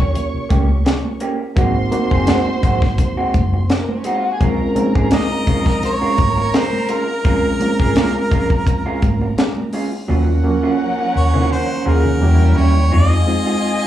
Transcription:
Already playing: fingered electric bass D#2, reed electric piano A#3 C#4 F4 G4 A#4, violin section C#5 C#6
0.14 muted clean electric guitar stroke, closed hi-hat, muted conga
0.34 muted fingered electric bass stroke
0.49 fingered electric bass C#2, clean electric guitar A#3 C#4 G4, kick, closed hi-hat, high conga
0.69 muted clean electric guitar stroke, high conga
0.85 muted clean electric guitar stroke, snare, closed hi-hat, muted conga
1.05 high conga
1.20 clean electric guitar A#3 C#4 G4, closed hi-hat
1.40 muted clean electric guitar stroke
1.56 fingered electric bass G#1, clean electric guitar G#3 C4 F#4, reed electric piano A#3 C4 D#4 F#4, violin section C5 C6, kick, closed hi-hat, low conga
1.76 muted conga
1.92 reed electric piano A#3 C4 D#4 F#4, muted clean electric guitar stroke, closed hi-hat, high conga
2.11 fingered electric bass F#1, clean electric guitar G#3 C4 G#4, kick
2.27 clean electric guitar G#3 C4 F#4, snare, closed hi-hat, muted conga, high conga
2.47 muted clean electric guitar stroke
2.63 fingered electric bass G#1, clean electric guitar G#3 C4 F#4, kick, closed hi-hat, low conga
2.82 muted clean electric guitar stroke, kick, snare, low conga
2.98 muted clean electric guitar stroke, kick, closed hi-hat
3.17 clean electric guitar G#3 C4 F#4, muted fingered electric bass stroke
3.34 fingered electric bass F#1, muted clean electric guitar stroke, kick, closed hi-hat, high conga
3.53 muted clean electric guitar stroke, high conga
3.70 muted clean electric guitar stroke, snare, closed hi-hat
3.80 violin section A#3 A#4
3.89 violin section C4 C5, muted conga, high conga
3.97 violin section C#4 C#5
4.04 clean electric guitar G#3 C4 F#4, violin section D#4 D#5, closed hi-hat
4.15 violin section F4 F5
4.24 violin section F#4 F#5, muted clean electric guitar stroke
4.33 violin section G#4 G#5
4.40 fingered electric bass A#1, reed electric piano G#3 C4 C#4 F4, clean electric guitar G#3 C#4 F4, violin section A#4 A#5, kick, closed hi-hat, muted conga, low conga
4.75 reed electric piano G#3 C4 C#4 D#4, muted clean electric guitar stroke, closed hi-hat, high conga
4.95 fingered electric bass G#1, clean electric guitar G#3 C#4 G#4, kick
5.11 clean electric guitar G#3 C#4 F4, snare, closed hi-hat, muted conga, high conga
5.15 harmonica D#5
5.30 muted clean electric guitar stroke, muted conga
5.47 fingered electric bass A#1, clean electric guitar G#3 C#4 F4, kick, closed hi-hat, low conga
5.66 muted clean electric guitar stroke, kick, snare, low conga
5.83 harmonica C#5, muted clean electric guitar stroke, closed hi-hat, muted conga
6.02 clean electric guitar G#3 C#4 F4, muted fingered electric bass stroke, muted conga
6.18 fingered electric bass G#1, muted clean electric guitar stroke, kick, closed hi-hat, high conga
6.37 muted clean electric guitar stroke, high conga
6.53 harmonica C5, muted clean electric guitar stroke, snare, closed hi-hat
6.73 muted conga, high conga
6.89 clean electric guitar G#3 C#4 F4, harmonica A#4, closed hi-hat
7.08 muted clean electric guitar stroke
7.24 fingered electric bass A#1, clean electric guitar G#3 C#4 F4, reed electric piano G#3 C4 C#4 F4, kick, closed hi-hat, low conga
7.60 reed electric piano G#3 C4 C#4 F4, muted clean electric guitar stroke, closed hi-hat, high conga
7.79 fingered electric bass G#1, clean electric guitar G#3 C#4 G#4, kick
7.95 clean electric guitar G#3 C#4 F4, snare, closed hi-hat, muted conga, high conga
8.15 muted clean electric guitar stroke, muted conga
8.31 fingered electric bass A#1, clean electric guitar G#3 C#4 F4, kick, closed hi-hat, low conga
8.50 muted clean electric guitar stroke, kick, low conga
8.67 muted clean electric guitar stroke, kick, closed hi-hat, muted conga
8.86 clean electric guitar G#3 C#4 F4, muted fingered electric bass stroke
9.02 fingered electric bass G#1, muted clean electric guitar stroke, kick, closed hi-hat, high conga
9.21 muted clean electric guitar stroke, high conga
9.38 muted clean electric guitar stroke, snare, closed hi-hat
9.57 high conga
9.73 clean electric guitar G#3 C#4 F4, open hi-hat
9.92 muted clean electric guitar stroke
10.08 fingered electric bass D#2, reed electric piano F#3 A#3 C#4 F4, clean electric guitar F#3 C#4 F4, violin section C#4 A#4 F#5
10.28 muted clean electric guitar stroke
10.44 reed electric piano F3 F#3 A#3 C#4, muted clean electric guitar stroke
10.63 clean electric guitar F#3 C#4 F4
10.79 muted clean electric guitar stroke
10.98 muted clean electric guitar stroke
11.15 fingered electric bass D#2, harmonica C#5
11.34 fingered electric bass D#3, clean electric guitar F#3 C#4 F4
11.52 harmonica C5
11.69 muted clean electric guitar stroke
11.85 fingered electric bass D#2, clean electric guitar F#3 C#4 F4, reed electric piano F#3 A#3 C#4 G#4, harmonica A#4
12.04 fingered electric bass D#3, muted clean electric guitar stroke
12.21 fingered electric bass E2, reed electric piano F#3 G3 A#3 C#4, violin section E4 C#5 G5, muted clean electric guitar stroke
12.40 muted clean electric guitar stroke
12.56 fingered electric bass D#2, clean electric guitar G3 C#4 E4, harmonica C#5
12.76 muted clean electric guitar stroke
12.91 fingered electric bass F2, clean electric guitar G#3 D#4 F4, reed electric piano G#3 C4 D#4 F4, violin section F4 D#5 G#5, harmonica D#5
13.10 muted clean electric guitar stroke
13.27 reed electric piano G#3 C4 D#4 F4, muted clean electric guitar stroke
13.46 clean electric guitar G#3 D#4 F4
13.62 muted clean electric guitar stroke
13.82 muted clean electric guitar stroke

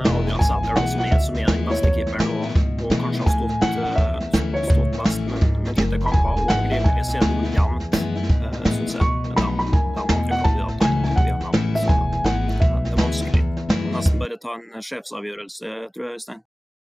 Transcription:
Already playing: steel-string acoustic guitar B2
0.04 upright bass E1, steel-string acoustic guitar E3 G#3 B3 E4, snare, hi-hat pedal
0.27 steel-string acoustic guitar B3 E4, snare
0.34 snare
0.39 upright bass G#1, steel-string acoustic guitar E2, upright piano G#5, kick, snare
0.63 snare
0.76 upright bass B1, steel-string acoustic guitar E3 G#3 B3 E4, upright piano F#5, snare, hi-hat pedal
0.98 steel-string acoustic guitar B3 E4, upright piano F#5, snare
1.05 snare
1.11 upright bass D2, steel-string acoustic guitar B2, upright piano E5, kick, snare
1.35 snare
1.47 upright bass D#2, steel-string acoustic guitar E3 G#3 B3 E4, snare, hi-hat pedal
1.70 steel-string acoustic guitar B3 E4, upright piano C#5, snare
1.77 snare
1.83 steel-string acoustic guitar E2, upright bass E2, upright piano C#5, kick, snare
2.07 snare
2.19 upright bass A2, steel-string acoustic guitar E3 G#3 B3 E4, snare, hi-hat pedal
2.42 steel-string acoustic guitar B3 E4, snare
2.49 snare
2.55 upright bass G#2, steel-string acoustic guitar B2, kick, snare
2.78 snare
2.90 upright bass B2, steel-string acoustic guitar E3 G#3 B3 E4, snare, hi-hat pedal
3.14 steel-string acoustic guitar B3 E4, snare
3.20 snare
3.26 upright bass A2, steel-string acoustic guitar A2, upright piano G#5, kick, snare
3.49 snare
3.61 upright bass F2, steel-string acoustic guitar E3 A3 C#4 E4, upright piano F#5, snare, hi-hat pedal
3.83 steel-string acoustic guitar C#4 E4, upright piano F#5, muted upright bass stroke, snare
3.91 snare
3.96 upright bass E2, steel-string acoustic guitar E2, upright piano E5, kick, snare
4.20 snare
4.33 upright bass D2, steel-string acoustic guitar E3 A3 C#4 E4, snare, hi-hat pedal
4.54 steel-string acoustic guitar E4, upright piano C#5, snare
4.59 steel-string acoustic guitar C#4
4.63 snare
4.68 upright bass C#2, steel-string acoustic guitar A2, upright piano C#5, kick, snare
4.92 muted upright bass stroke, snare
5.04 upright bass A1, steel-string acoustic guitar E3 A3 C#4 E4, snare, hi-hat pedal
5.28 steel-string acoustic guitar C#4 E4, snare
5.35 snare
5.41 upright bass G#1, steel-string acoustic guitar G#2, kick, snare
5.65 snare
5.77 upright bass F#1, steel-string acoustic guitar F#2, snare, hi-hat pedal
6.00 snare
6.06 upright piano B5, snare
6.12 upright bass E1, steel-string acoustic guitar E2, upright piano G#5, kick, snare
6.37 snare
6.48 upright bass G#1, steel-string acoustic guitar E3 G#3 B3 E4, upright piano F#5, snare, hi-hat pedal
6.71 steel-string acoustic guitar B3 E4, upright piano E5, snare
6.79 snare
6.84 upright bass B1, steel-string acoustic guitar B2, upright piano G#5, kick, snare
7.08 snare
7.21 upright bass D2, steel-string acoustic guitar E3 G#3 B3 E4, snare, hi-hat pedal
7.43 steel-string acoustic guitar B3 E4, snare
7.51 snare
7.57 steel-string acoustic guitar E2, upright bass E2, kick, snare
7.80 snare
7.92 upright bass F#2, steel-string acoustic guitar E3 G#3 B3 E4, snare, hi-hat pedal
8.15 steel-string acoustic guitar B3 E4, snare
8.23 snare
8.29 upright bass G#2, steel-string acoustic guitar B2, kick, snare
8.52 snare
8.65 upright bass A2, steel-string acoustic guitar E3 G#3 B3 E4, snare, hi-hat pedal
8.87 steel-string acoustic guitar B3 E4, muted upright bass stroke, snare
8.95 snare
9.00 upright bass B2, steel-string acoustic guitar B2, upright piano C#6, kick, snare
9.24 snare
9.36 upright bass B1, steel-string acoustic guitar F#3 B3 D#4 F#4, upright piano B5, snare, hi-hat pedal
9.59 steel-string acoustic guitar D#4 F#4, upright piano B5, snare
9.66 snare
9.73 upright bass F#2, steel-string acoustic guitar F#2, upright piano G#5, kick, snare
9.96 muted upright bass stroke, snare
10.09 upright bass E2, steel-string acoustic guitar B2, snare, hi-hat pedal
10.31 upright piano F#5, snare
10.38 snare
10.44 upright bass A1, steel-string acoustic guitar A2, upright piano A5, kick, snare
10.68 snare
10.80 upright bass C#2, steel-string acoustic guitar E3 A3 C#4 E4, upright piano G#5, snare, hi-hat pedal
11.04 steel-string acoustic guitar C#4 E4, upright piano G#5, snare
11.11 snare
11.16 upright bass B1, steel-string acoustic guitar E2, upright piano F#5, kick, snare
11.40 muted upright bass stroke, snare
11.53 upright bass A1, steel-string acoustic guitar E3 A3 C#4 E4, snare, hi-hat pedal
11.75 steel-string acoustic guitar C#4 E4, upright piano E5, snare
11.82 snare
11.88 upright bass E1, steel-string acoustic guitar E2, upright piano G#5, kick, snare
12.12 snare
12.24 upright bass G#1, steel-string acoustic guitar E3 G#3 B3 E4, upright piano F#5, snare, hi-hat pedal
12.48 steel-string acoustic guitar B3 E4, snare
12.55 snare
12.60 upright bass B1, steel-string acoustic guitar B2, upright piano E5, kick, snare
12.85 snare
12.96 upright bass D2, steel-string acoustic guitar E3 G#3 B3 E4, snare, hi-hat pedal
13.20 steel-string acoustic guitar B3 E4, snare
13.27 snare
13.34 steel-string acoustic guitar E2, upright bass E2, kick, snare
13.57 snare
13.69 upright bass F#2, steel-string acoustic guitar E3 G#3 B3 E4, snare, hi-hat pedal
13.92 steel-string acoustic guitar B3 E4, snare
13.99 snare
14.06 upright bass G#2, steel-string acoustic guitar B2, kick, snare

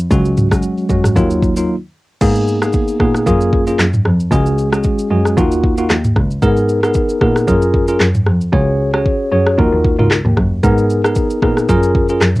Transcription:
0.11 cello C#2, tine electric piano F#3 G#3 C#4 F#4, kick, shaker
0.25 shaker
0.37 mid tom, shaker
0.51 tine electric piano F#3 G#3 C#4 F#4, kick, cross-stick, shaker
0.63 shaker
0.78 shaker
0.89 cello F#2, tine electric piano F#3 G#3 C#4 F#4, kick, shaker
1.04 cross-stick, mid tom, shaker
1.16 cello D#2, tine electric piano F#3 A#3 D#4 F4, kick, shaker
1.30 shaker
1.42 kick, shaker
1.56 tine electric piano F#3 A#3 D#4 F4, shaker
2.21 cello G#2, tine electric piano A#3 B3 D#4 G#4, kick, crash, shaker
2.36 shaker
2.48 shaker
2.62 tine electric piano A#3 B3 D#4 G#4, cross-stick, shaker
2.73 kick, shaker
2.88 shaker
3.00 cello A#2, tine electric piano A#3 B3 D#4 G#4, kick, cross-stick
3.15 cross-stick, shaker
3.26 cello F#2, tine electric piano A#3 C#4 F4 G#4, kick, shaker
3.41 shaker
3.53 kick
3.67 tine electric piano A#3 C#4 F4 G#4, shaker
3.79 cello F#2, cross-stick, clap, shaker
3.94 mid tom, shaker
4.05 cello F2, cross-stick
4.20 shaker
4.31 cello C#2, tine electric piano G#3 C#4 F#4 G#4, kick, shaker
4.46 shaker
4.58 shaker
4.72 tine electric piano G#3 C#4 F#4 G#4, cross-stick, shaker
4.83 kick, shaker
4.99 shaker
5.10 cello F#2, tine electric piano G#3 C#4 F#4 G#4
5.25 cross-stick, shaker
5.37 cello D#2, tine electric piano A#3 D#4 F4 F#4, kick, shaker
5.51 shaker
5.63 kick
5.77 tine electric piano A#3 D#4 F4 F#4, shaker
5.90 cello D#2, cross-stick, clap, shaker
6.04 mid tom, shaker
6.16 cello C#2, kick, cross-stick
6.31 shaker
6.42 cello G#2, tine electric piano B3 D#4 G#4 A#4, kick, shaker
6.57 shaker
6.69 shaker
6.83 tine electric piano B3 D#4 G#4 A#4, cross-stick, shaker
6.94 kick, shaker
7.09 shaker
7.21 cello A#2, tine electric piano B3 D#4 G#4 A#4, kick, cross-stick
7.36 cross-stick, shaker
7.47 cello F#2, tine electric piano C#4 F4 G#4 A#4, kick, shaker
7.62 shaker
7.74 kick
7.88 tine electric piano C#4 F4 G#4 A#4, shaker
8.00 cello F#2, cross-stick, clap, shaker
8.15 mid tom, shaker
8.26 cello F2, cross-stick
8.41 shaker
8.52 cello C#2, tine electric piano C#4 F#4 G#4 C#5, kick
8.93 tine electric piano C#4 F#4 G#4 C#5, cross-stick
9.06 kick
9.31 cello F#2, tine electric piano C#4 F#4 G#4 C#5
9.46 cross-stick
9.58 cello D#2, tine electric piano D#4 F4 F#4 A#4, kick
9.73 cello D#2
9.84 kick
9.99 cello C#2, tine electric piano D#4 F4 F#4 A#4, mid tom
10.11 cross-stick, clap
10.25 cello D#2, mid tom
10.37 cello F#2, kick, cross-stick
10.63 cello G#2, tine electric piano B3 D#4 G#4 A#4, kick, shaker
10.78 shaker
10.90 shaker
11.04 tine electric piano B3 D#4 G#4 A#4, cross-stick, shaker
11.15 kick, shaker
11.30 shaker
11.42 cello A#2, tine electric piano B3 D#4 G#4 A#4, kick, cross-stick
11.57 cross-stick, shaker
11.69 cello F#2, tine electric piano C#4 F4 G#4 A#4, kick, shaker
11.83 shaker
11.95 kick
12.09 tine electric piano C#4 F4 G#4 A#4, shaker
12.21 cello F#2, cross-stick, clap, shaker
12.36 mid tom, shaker

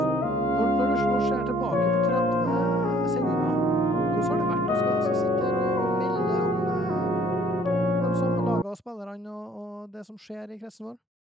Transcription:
Already playing: tuba C2, trombone D#3, french horn C4, trumpet D#4, cornet D#5
0.22 tuba C#2, trombone C#3, french horn A#3, trumpet F4, cornet F5
0.61 french horn G#3
0.97 trombone C#3, french horn G#3
1.35 french horn A#3
1.71 tuba A#1, trombone F3, french horn A#3, trumpet F4, cornet C#5
2.09 cornet C5
2.46 trumpet C#4, french horn C#4, cornet A#4
2.84 cornet G#4
3.20 trombone D#3, french horn C4, trumpet D#4, cornet F#4
3.57 cornet F4
3.93 trombone C#3, french horn A#3, trumpet F4
4.30 french horn G#3
4.67 tuba F#1, trombone A#2, trumpet F#4, cornet D#5
5.05 cornet C#5
5.41 french horn F#3, cornet C5
5.78 cornet A#4
6.15 tuba G#1, trombone C3, french horn F3, cornet G#4
6.53 cornet F#4
6.90 trombone C#3, trumpet D#4
7.26 trombone C3
7.63 tuba A#1, trombone A#2, trumpet C#4, cornet C#5
8.02 cornet C5
8.37 french horn F3, trumpet C#4, cornet A#4

